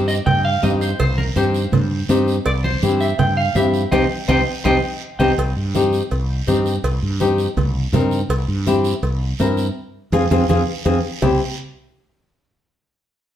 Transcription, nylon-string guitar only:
Already playing: C4 D#4 G4
0.62 C4 D#4 G4
1.36 C4 D#4 G4
2.09 C4 D#4 G4
2.83 C4 E4 G4
3.55 C4 E4 G4
3.92 C4 D#4 G4
4.28 C4 D#4 G4
4.65 C4 D#4 G4
5.20 C4 D#4 G4
5.75 C4 D#4 G4
6.47 C4 D#4 G4
7.20 C4 D#4 G4
7.93 C4 D#4 A#4
8.67 C4 E4 G4
9.40 C4 E4 A#4
10.13 C4 F4 G#4
10.31 C4 F4 G#4
10.49 C4 F4 G#4
10.85 C4 F4 G#4
11.22 C4 E4 G4

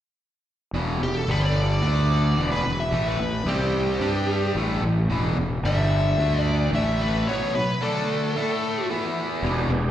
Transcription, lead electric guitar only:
1.03 G4
1.17 A4
1.31 B4
1.45 D5
2.52 B4
2.80 E5
3.08 B4
3.49 G4
5.65 E5
6.40 D5
6.75 E5
7.01 B4
7.28 C#5
7.55 B4
7.82 A4

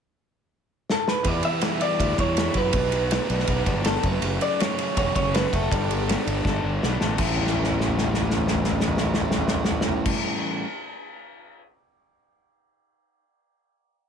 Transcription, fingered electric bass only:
1.25 E2
1.99 D2
2.18 E2
2.55 F#2
2.74 B1
3.30 B1
3.48 B1
3.66 G1
4.04 F#1
4.22 F#1
4.97 E1
5.16 F#1
5.53 F#1
5.71 G1
6.27 G1
6.45 G1
6.64 G1
6.83 B1
7.02 A1
7.19 A1

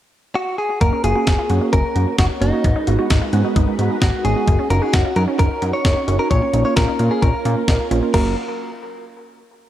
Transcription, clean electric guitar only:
0.35 F#4
0.58 G#4
0.81 A#4
1.04 G#4
1.73 A#4
2.19 F#4
2.42 D#4
4.02 F#4
4.25 G#4
4.70 A#4
4.82 G#4
4.93 F#4
5.16 A#4
5.39 A#4
5.73 C#5
6.19 A#4
6.31 C#5
6.65 C#5
6.76 A#4
7.11 G#4
7.22 A#4
8.14 A#4

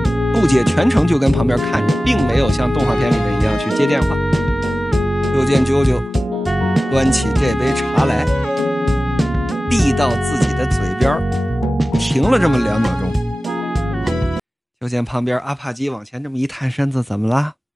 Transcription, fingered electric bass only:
0.06 A#1
0.67 F2
0.98 A#1
1.28 G#1
1.74 G#2
2.04 C#2
2.19 F#1
2.36 G1
2.49 G#1
3.12 A#1
3.41 G#1
4.02 F#1
4.93 F#1
5.55 F1
5.85 A#1
6.46 F#1
6.62 F#2
6.93 F#1
7.07 C2
7.37 C#2
7.98 D#2
8.28 C#2
8.88 B1
9.20 C#2
9.67 F1
9.80 F#1
10.42 C#2
10.72 G#1
11.19 F#1
11.33 F#2
11.49 B1
11.63 C#2
11.93 A1
12.24 A#1
12.85 B1
13.15 A#1
13.76 G#1
14.07 E1

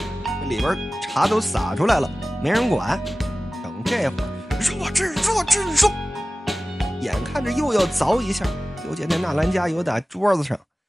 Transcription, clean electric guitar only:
0.26 A#5
0.58 G#5
1.89 F#5
2.55 D#5
5.48 A#5
5.82 G#5
6.47 F#5
6.81 F#5

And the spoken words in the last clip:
这里边茶都洒出来了，没人管。整这会儿，弱智，弱智，弱！眼看着又要凿一下，就见那纳兰加油打桌子上，